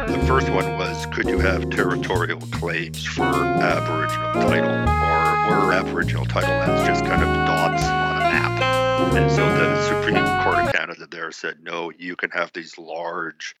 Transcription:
0.02 0.11 A3 soft
0.07 0.20 E2 medium
0.07 0.57 C#3 soft
0.07 0.57 F#3 soft
0.07 1.25 A#3 medium
0.07 0.58 C4 medium
0.07 0.58 F4 medium
0.07 open hi-hat soft
0.21 1.20 D#2 medium
0.21 open hi-hat soft
0.60 closed hi-hat soft
0.86 open hi-hat soft
0.99 closed hi-hat soft
1.23 1.74 F#3 medium
1.23 1.74 C4 medium
1.23 1.75 F4 medium
1.23 1.75 A#4 medium
1.23 muted upright bass stroke soft
1.23 kick soft
1.23 open hi-hat soft
1.37 2.11 D#2 medium
1.37 open hi-hat soft
1.76 1.99 C#3 soft
1.76 1.99 F#3 soft
1.76 1.99 C4 soft
1.76 2.00 F4 medium
1.76 closed hi-hat soft
1.89 snare soft
2.02 snare soft
2.14 2.51 A#2 medium
2.14 closed hi-hat soft
2.41 open hi-hat soft
2.54 3.52 D#2 medium
2.54 open hi-hat soft
2.94 closed hi-hat soft
3.17 3.53 C#3 medium
3.17 3.54 F#3 medium
3.17 3.54 C4 medium
3.17 3.55 F4 medium
3.17 3.31 F#5 medium
3.17 open hi-hat soft
3.21 3.32 F#4 medium
3.32 3.74 F4 medium
3.32 3.74 F5 medium
3.32 closed hi-hat soft
3.55 3.68 D#3 medium
3.55 3.68 G#3 soft
3.55 3.69 C#4 soft
3.55 3.69 F#4 medium
3.55 muted upright bass stroke soft
3.55 open hi-hat soft
3.69 4.43 A#1 medium
3.69 4.36 D#4 medium
3.69 4.36 D#5 medium
3.69 open hi-hat soft
4.09 closed hi-hat soft
4.34 4.84 F3 medium
4.34 4.84 A#3 medium
4.34 4.84 D#4 medium
4.34 4.45 F4 medium
4.34 4.84 G#4 medium
4.34 4.45 F5 medium
4.34 open hi-hat soft
4.44 4.83 A#2 medium
4.44 4.50 C4 medium
4.44 4.49 C5 soft
4.44 4.86 C#5 medium
4.44 closed hi-hat soft
4.49 4.86 C#4 medium
4.85 5.97 D#2 medium
4.85 5.84 G#4 medium
4.85 5.84 G#5 medium
4.85 open hi-hat soft
5.25 closed hi-hat soft
5.49 5.99 D#3 medium
5.49 5.99 G#3 medium
5.49 6.00 C#4 medium
5.49 6.00 F#4 medium
5.49 open hi-hat soft
5.64 open hi-hat soft
6.02 7.14 A#1 medium
6.02 open hi-hat soft
6.41 6.69 C#4 medium
6.41 6.67 C#5 medium
6.41 closed hi-hat soft
6.65 7.15 D#3 medium
6.65 7.15 G#3 medium
6.65 7.16 C#4 medium
6.65 6.84 D#4 medium
6.65 7.16 F#4 medium
6.65 6.82 D#5 medium
6.65 open hi-hat soft
6.79 6.99 F4 medium
6.79 6.96 F5 medium
6.79 closed hi-hat soft
6.96 7.10 F4 medium
6.96 7.08 F5 medium
7.04 7.71 F#5 medium
7.04 open hi-hat soft
7.08 7.73 F#4 medium
7.16 8.29 D#2 medium
7.16 8.25 D#3 medium
7.16 8.25 G#3 soft
7.16 8.25 C#4 soft
7.16 8.26 F#4 medium
7.16 open hi-hat soft
7.57 closed hi-hat soft
7.72 7.88 F4 medium
7.72 7.83 F5 medium
7.81 8.19 F#5 medium
7.81 kick medium
7.81 ride medium
7.86 8.22 F#4 medium
8.20 8.56 F5 medium
8.20 open hi-hat soft
8.24 8.58 F4 medium
8.33 9.06 A#1 medium
8.33 open hi-hat soft
8.60 9.16 C4 medium
8.60 9.12 C5 medium
8.73 closed hi-hat soft
8.97 9.47 C#3 medium
8.97 9.47 F#3 medium
8.97 9.47 C4 medium
8.97 9.48 F4 medium
8.97 open hi-hat soft
9.10 9.46 D2 medium
9.10 9.35 A#4 medium
9.10 closed hi-hat soft
9.14 9.36 A#3 medium
9.36 10.09 G#3 medium
9.36 10.09 G#4 medium
9.36 open hi-hat soft
9.48 10.61 F#1 medium
9.48 9.71 D#3 medium
9.48 9.71 G#3 soft
9.48 9.72 C#4 medium
9.48 9.72 F#4 medium
9.48 open hi-hat soft
9.88 open hi-hat soft
10.11 10.24 D#3 medium
10.11 10.24 G#3 medium
10.11 10.25 C#4 medium
10.11 10.25 F#4 medium
10.11 10.49 F#5 medium
10.16 10.50 F#4 medium
10.26 closed hi-hat soft
10.51 10.69 F4 medium
10.51 10.66 F5 medium
10.51 open hi-hat soft
10.63 10.72 A#1 medium
10.63 10.72 C#5 medium
10.63 open hi-hat soft
10.67 10.72 C#4 medium

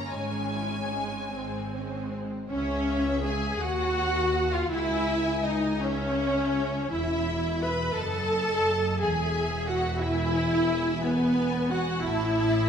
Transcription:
0.00 0.10 A#3 soft
0.00 0.11 A#3 medium
0.00 1.28 C#4 medium
0.00 1.28 C#5 medium
0.00 0.11 A#5 medium
0.10 1.12 G#1 medium
0.10 1.12 G#2 medium
0.10 0.29 G#3 soft
0.10 2.26 G#3 soft
0.10 2.12 G#5 medium
0.31 0.52 C#4 soft
0.50 0.71 E4 soft
0.72 0.92 C#4 soft
0.92 1.12 G#3 soft
1.11 1.31 C#4 soft
1.31 2.32 G#1 medium
1.31 2.32 G#2 medium
1.31 1.68 C4 soft
1.31 2.30 C4 medium
1.72 2.12 C#4 medium
2.12 2.51 C4 soft
2.51 3.57 C#2 medium
2.51 3.20 C#4 medium
2.51 3.21 C#5 medium
2.51 3.57 E5 medium
3.24 3.61 G#4 medium
3.24 3.61 G#5 medium
3.60 4.71 D#2 medium
3.60 4.52 F#4 loud
3.60 4.53 F#5 medium
3.60 4.71 F#5 medium
4.52 4.71 F4 medium
4.52 4.71 F5 medium
4.70 6.88 C#2 medium
4.70 5.44 E4 medium
4.70 5.44 E5 medium
4.70 5.81 G#5 medium
5.45 5.81 D#4 medium
5.45 5.82 D#5 medium
5.82 6.91 C#4 medium
5.82 6.92 C#5 medium
5.82 6.90 E5 medium
6.92 7.95 E1 medium
6.92 7.94 E2 medium
6.92 7.61 E4 medium
6.92 7.94 E5 medium
6.92 7.60 E5 medium
7.62 7.96 B4 medium
7.62 7.96 B5 medium
7.96 9.00 F#1 medium
7.96 9.00 F#2 medium
7.96 9.02 A4 loud
7.96 9.02 D#5 medium
7.96 9.02 A5 medium
9.01 12.03 E1 medium
9.01 12.04 E2 medium
9.01 9.67 G#4 medium
9.01 10.02 E5 medium
9.01 9.67 G#5 medium
9.67 10.02 F#4 medium
9.67 10.01 F#5 medium
10.01 11.03 E4 loud
10.01 11.02 E5 medium
10.01 11.04 G#5 medium
11.03 11.69 B3 medium
11.03 11.71 B4 medium
11.03 12.02 G#5 medium
11.70 12.03 F#4 medium
11.70 12.03 F#5 medium
12.03 12.69 A1 medium
12.03 12.69 A2 medium
12.03 12.69 E4 medium
12.03 12.69 E5 medium
12.03 12.36 A5 medium
12.37 12.69 A5 medium

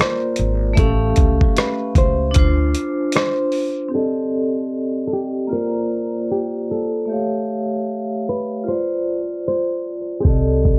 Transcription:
0.00 0.72 A#3 medium
0.00 0.73 F4 medium
0.00 0.74 A#4 medium
0.00 0.75 C5 medium
0.00 0.79 C5 medium
0.00 0.76 D5 medium
0.00 cross-stick loud
0.36 0.75 G#1 medium
0.36 closed hi-hat medium
0.73 2.30 A3 medium
0.73 2.32 G4 soft
0.73 2.31 E5 medium
0.73 kick loud
0.73 closed hi-hat medium
0.78 1.15 A1 medium
0.78 2.33 C#4 medium
0.78 1.58 A4 medium
0.78 2.34 F5 medium
1.16 1.40 C#2 medium
1.16 kick medium
1.16 closed hi-hat medium
1.41 kick medium
1.57 1.98 B4 medium
1.57 cross-stick loud
1.57 closed hi-hat medium
1.95 2.33 C#2 medium
1.95 3.14 C5 medium
1.95 kick medium
1.95 closed hi-hat medium
2.31 3.88 D4 medium
2.31 3.90 F4 medium
2.31 closed hi-hat medium
2.36 2.73 D2 loud
2.36 3.92 C5 medium
2.36 kick loud
2.75 closed hi-hat medium
3.12 3.95 C5 medium
3.12 closed hi-hat medium
3.16 cross-stick loud
3.52 open hi-hat soft
3.88 5.45 C4 medium
3.88 5.46 G4 soft
3.88 5.47 A4 soft
3.94 5.03 A4 medium
3.94 5.48 D5 soft
3.94 5.49 D#5 medium
5.07 5.12 A4 medium
5.13 5.53 G4 medium
5.47 7.04 A#3 medium
5.47 7.05 F4 medium
5.53 6.33 A#4 medium
5.53 7.07 C5 medium
5.53 7.08 D5 medium
6.31 6.71 G4 medium
6.71 8.24 A4 medium
7.06 8.62 A3 medium
7.06 8.64 G4 medium
7.06 8.63 E5 medium
7.11 8.65 C#5 medium
7.11 8.66 F5 medium
8.29 8.68 B4 medium
8.64 10.20 F4 medium
8.64 10.22 C5 medium
8.68 9.42 C5 medium
8.68 10.24 D5 medium
9.48 10.16 C5 medium
10.20 10.78 C4 medium
10.20 10.78 G4 medium
10.20 10.25 G#4 medium
10.25 10.78 C2 medium
10.25 10.78 A4 soft
10.25 10.78 A4 medium
10.25 10.78 D5 medium
10.25 10.78 D#5 medium
10.25 kick loud
10.25 closed hi-hat medium
10.64 kick medium
10.64 closed hi-hat medium

